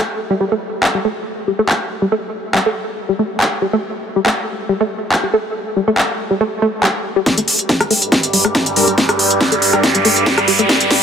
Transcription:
0.30 synth arpeggio sound G3
0.41 synth arpeggio sound G3
0.52 synth arpeggio sound A3
0.83 clap
0.95 synth arpeggio sound G3
1.05 synth arpeggio sound A3
1.48 synth arpeggio sound G3
1.59 synth arpeggio sound A3
1.69 clap
2.02 synth arpeggio sound G3
2.12 synth arpeggio sound A3
2.55 synth arpeggio sound G3, clap
2.66 synth arpeggio sound A3
3.09 synth arpeggio sound G3
3.19 synth arpeggio sound A3
3.41 clap
3.62 synth arpeggio sound G3
3.73 synth arpeggio sound A3
4.16 synth arpeggio sound G3
4.26 synth arpeggio sound A3, clap
4.69 synth arpeggio sound G3
4.81 synth arpeggio sound A3
5.12 clap
5.23 synth arpeggio sound G3
5.34 synth arpeggio sound A3
5.76 synth arpeggio sound G3
5.88 synth arpeggio sound A3
5.98 clap
6.31 synth arpeggio sound G3
6.41 synth arpeggio sound A3
6.62 synth arpeggio sound A3
6.83 synth arpeggio sound G3, clap
7.16 synth arpeggio sound G3
7.26 synth drone G2 G3, synth arpeggio sound G3, kick, snare, closed hi-hat, riser
7.38 synth arpeggio sound A3, closed hi-hat
7.48 open hi-hat
7.59 closed hi-hat
7.69 kick, snare, closed hi-hat
7.81 synth arpeggio sound G3, cross-stick, closed hi-hat
7.91 synth arpeggio sound A3, open hi-hat
8.02 closed hi-hat
8.12 kick, snare, closed hi-hat
8.23 closed hi-hat
8.33 synth arpeggio sound G3, open hi-hat
8.45 synth arpeggio sound A3, cross-stick, closed hi-hat
8.55 kick, snare, closed hi-hat
8.66 closed hi-hat
8.76 synth stab G3 D4 A#4, open hi-hat
8.88 synth arpeggio sound G3, closed hi-hat
8.98 synth arpeggio sound A3, kick, snare, closed hi-hat
9.09 cross-stick, closed hi-hat
9.19 open hi-hat
9.30 closed hi-hat
9.41 synth arpeggio sound G3, kick, snare, closed hi-hat
9.52 synth arpeggio sound A3, closed hi-hat
9.62 open hi-hat
9.73 synth stab G3 D4 A#4, cross-stick, closed hi-hat
9.83 kick, snare, closed hi-hat
9.95 synth arpeggio sound G3, closed hi-hat
10.05 synth arpeggio sound A3, open hi-hat
10.16 closed hi-hat
10.26 kick, snare, closed hi-hat
10.38 cross-stick, closed hi-hat
10.48 synth arpeggio sound G3, open hi-hat
10.59 synth arpeggio sound A3, closed hi-hat
10.69 kick, snare, closed hi-hat
10.80 closed hi-hat
10.91 snare, open hi-hat

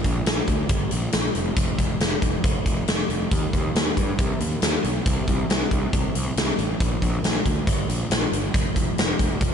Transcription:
0.04 picked electric bass A#1, kick, closed hi-hat
0.26 picked electric bass A#1, snare, closed hi-hat
0.48 picked electric bass D2, kick, closed hi-hat
0.69 picked electric bass G1, kick, closed hi-hat
0.91 picked electric bass A#1, closed hi-hat
1.12 picked electric bass A#1, snare, closed hi-hat
1.35 picked electric bass F1, closed hi-hat
1.56 picked electric bass F1, kick, closed hi-hat
1.78 picked electric bass F1, kick, closed hi-hat
2.00 picked electric bass F1, snare, closed hi-hat
2.22 picked electric bass F1, kick, closed hi-hat
2.44 picked electric bass F1, kick, closed hi-hat
2.66 picked electric bass F1, kick, closed hi-hat
2.87 picked electric bass F1, snare, closed hi-hat
3.09 picked electric bass F1, closed hi-hat
3.32 picked electric bass D#2, kick, closed hi-hat
3.53 picked electric bass D#2, kick, closed hi-hat
3.75 picked electric bass D#2, snare, closed hi-hat
3.97 picked electric bass G2, kick, closed hi-hat
4.19 picked electric bass C2, kick, closed hi-hat
4.40 picked electric bass D#2, closed hi-hat
4.62 picked electric bass D#2, snare, closed hi-hat
4.84 picked electric bass B1, closed hi-hat
5.06 picked electric bass C2, kick, closed hi-hat
5.28 picked electric bass C2, kick, closed hi-hat
5.49 picked electric bass C2, snare, closed hi-hat
5.71 picked electric bass C2, kick, closed hi-hat
5.93 picked electric bass C2, kick, closed hi-hat
6.15 picked electric bass C2, closed hi-hat
6.36 picked electric bass C2, snare, closed hi-hat
6.58 picked electric bass A1, closed hi-hat
6.80 picked electric bass A#1, kick, closed hi-hat
7.02 picked electric bass A#1, kick, closed hi-hat
7.23 picked electric bass A#1, snare, closed hi-hat
7.46 picked electric bass D2, kick, closed hi-hat
7.67 picked electric bass G1, kick, closed hi-hat
7.88 picked electric bass A#1, closed hi-hat
8.10 picked electric bass A#1, snare, closed hi-hat
8.32 picked electric bass G1, closed hi-hat
8.54 picked electric bass F1, kick, closed hi-hat
8.76 picked electric bass F1, kick, closed hi-hat
8.98 picked electric bass F1, snare, closed hi-hat
9.19 picked electric bass F1, kick, closed hi-hat
9.41 picked electric bass F1, kick, closed hi-hat

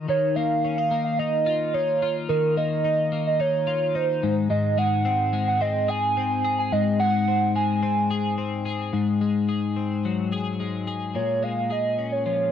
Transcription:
Already playing: clean electric guitar F4
0.09 clean electric guitar D#3, soft synth lead C#5
0.36 clean electric guitar A#3, soft synth lead F5
0.65 clean electric guitar C#4
0.78 clean electric guitar D#4
0.91 clean electric guitar A#3
1.04 soft synth lead F5
1.19 clean electric guitar D#4, soft synth lead D#5
1.46 clean electric guitar F4
1.74 clean electric guitar D#4, soft synth lead C#5
2.02 clean electric guitar F4
2.29 clean electric guitar D#3, soft synth lead A#4
2.57 clean electric guitar A#3, soft synth lead D#5
2.84 clean electric guitar D#4
3.12 clean electric guitar A#3
3.27 soft synth lead D#5
3.40 clean electric guitar D#4, soft synth lead C#5
3.67 clean electric guitar F4
3.95 clean electric guitar D#4, soft synth lead C5
4.23 clean electric guitar G#2
4.50 clean electric guitar G#2, soft synth lead D#5
4.78 clean electric guitar G#3, soft synth lead F#5
5.05 clean electric guitar C4
5.33 clean electric guitar G#3
5.48 soft synth lead F#5
5.61 clean electric guitar C4, soft synth lead D#5
5.88 clean electric guitar G#4, soft synth lead G#5
6.17 clean electric guitar C4
6.45 clean electric guitar G#4
6.59 soft synth lead G#5
6.72 clean electric guitar G#2, soft synth lead D#5
7.00 clean electric guitar G#3, soft synth lead F#5
7.28 clean electric guitar C4
7.56 clean electric guitar G#3, soft synth lead G#5
7.83 clean electric guitar C4
8.11 clean electric guitar G#4
8.38 clean electric guitar C4
8.66 clean electric guitar G#4
8.93 clean electric guitar G#2
9.21 clean electric guitar G#3
9.49 clean electric guitar G#4
9.77 clean electric guitar C4
10.05 clean electric guitar F#3
10.32 clean electric guitar G#4
10.60 clean electric guitar G#3
10.87 clean electric guitar G#4
11.15 clean electric guitar A#2, soft synth lead C#5
11.42 clean electric guitar G#3, soft synth lead F5
11.70 clean electric guitar G#4, soft synth lead D#5
11.98 clean electric guitar C#4
12.12 soft synth lead C#5
12.26 clean electric guitar F3, soft synth lead C#5

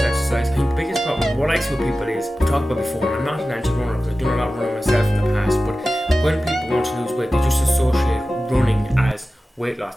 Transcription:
Already playing: upright bass C#2, ukulele C#4 F4 G#4 A#4, resonator guitar played with a steel bar C#5
0.30 ukulele C#4 F4 A#4
0.56 ukulele C#4 F4 G#4 A#4
0.91 ukulele C#4 F4 A#4
0.96 resonator guitar played with a steel bar F5
1.17 upright bass G#1, ukulele C#4 F4 G#4 A#4
1.21 resonator guitar played with a steel bar D#5
1.56 resonator guitar played with a steel bar C#5
1.79 ukulele C#4 F4 G#4 A#4
1.96 resonator guitar played with a steel bar C5
2.15 ukulele C#4 F4 A#4
2.40 upright bass D#2, ukulele D#4 G4 A#4 C#5
2.76 ukulele D#4 G4 C#5
3.01 ukulele D#4 G4 A#4 C#5
3.38 ukulele D#4 G4 C#5
3.63 upright bass A#1, ukulele D#4 G4 A#4 C#5
4.24 ukulele D#4 G4 A#4 C#5
4.60 ukulele D#4 G4 C#5
4.86 upright bass G#1, ukulele D#4 F#4 G#4 C5, resonator guitar played with a steel bar C5
5.22 ukulele D#4 F#4 C5
5.46 ukulele D#4 F#4 G#4 C5
5.84 ukulele D#4 F#4 C5, resonator guitar played with a steel bar F5
6.08 upright bass D#2, ukulele D#4 F#4 G#4 C5, resonator guitar played with a steel bar D#5
6.47 resonator guitar played with a steel bar F#5
6.70 ukulele D#4 F#4 G#4 C5
7.06 ukulele D#4 F#4 C5
7.32 upright bass C#2, ukulele C#4 F4 G#4 C5
7.68 ukulele C#4 F4 C5
7.93 ukulele C#4 F4 G#4 C5
8.29 ukulele C#4 F4 C5
8.53 upright bass G#1, ukulele C#4 F4 G#4 C5
8.90 upright bass C2

